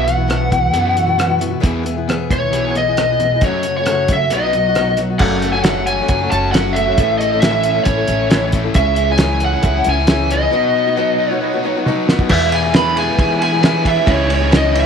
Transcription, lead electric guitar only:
0.04 1.35 F#5 medium
2.33 2.77 C#5 medium
2.78 3.44 D#5 medium
3.45 3.76 C#5 medium
3.77 4.10 C#5 medium
4.13 4.33 E5 medium
4.34 4.95 D#5 medium
5.19 5.52 F#5 loud
5.53 5.63 G#5 medium
5.63 5.86 F#5 medium
5.87 6.30 G#5 loud
6.31 6.52 A5 loud
6.52 6.76 F#5 medium
6.73 7.15 E5 medium
7.18 7.40 D#5 medium
7.41 7.50 E5 medium
7.51 7.84 E5 medium
7.84 8.48 C#5 medium
8.76 9.10 E5 loud
9.12 9.44 G#5 medium
9.45 9.89 F#5 loud
9.89 10.33 G#5 loud
10.32 11.32 D#5 medium
11.32 11.82 C#5 medium
12.31 12.53 E5 loud
12.55 12.76 G#5 medium
12.76 12.98 B5 loud
12.98 13.42 G#5 loud
13.44 13.88 G#5 loud
13.87 14.09 E5 medium
14.11 14.32 C#5 loud
14.35 14.55 C#5 medium
14.57 14.75 D#5 medium
14.80 14.85 E5 loud

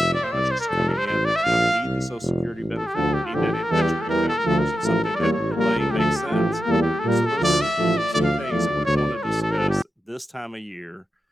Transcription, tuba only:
0.00 0.15 F1 medium
0.33 0.54 C2 medium
0.71 0.91 F1 medium
1.10 1.30 A1 medium
1.46 1.67 A#1 loud
1.84 2.05 C2 medium
2.22 2.42 F1 loud
2.59 2.80 A1 medium
2.97 3.18 D2 medium
3.34 3.54 A1 medium
3.71 3.92 E2 medium
4.08 4.28 E2 medium
4.46 4.66 D2 medium
4.83 5.03 A1 medium
5.20 5.30 E2 medium
5.38 5.55 A1 medium
5.57 5.73 A#1 medium
5.75 5.92 C#2 medium
5.93 6.14 D2 medium
6.31 6.51 A1 medium
6.68 6.88 E2 loud
7.05 7.25 A#2 medium
7.41 7.61 D2 medium
7.78 7.98 A1 medium
8.16 8.35 D2 medium
8.52 8.68 E2 medium
8.70 8.86 D2 medium
8.88 9.08 D2 loud
9.24 9.62 A1 medium
9.61 9.81 G1 loud

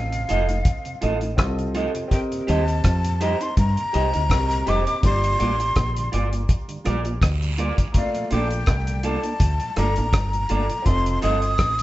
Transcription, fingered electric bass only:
0.00 0.25 A1 medium
0.31 0.62 F1 medium
1.04 1.39 A1 medium
1.39 1.88 C2 loud
2.49 2.80 D#2 loud
2.85 3.34 F2 loud
3.58 3.75 G2 loud
3.95 4.12 C2 medium
4.16 4.29 D2 medium
4.31 4.62 C2 loud
4.68 4.85 F1 medium
5.04 5.35 G1 loud
5.41 5.72 A1 medium
5.77 6.08 A#1 loud
6.14 6.45 G1 medium
6.87 7.18 A#1 medium
7.22 7.71 D2 medium
8.32 8.63 A#1 loud
8.68 9.17 C2 loud
9.41 9.58 D2 loud
9.78 9.95 G1 medium
9.98 10.12 A1 medium
10.14 10.45 G1 medium
10.51 10.68 G1 medium
10.87 11.18 F1 loud
11.24 11.55 G1 medium
11.60 11.82 A1 loud

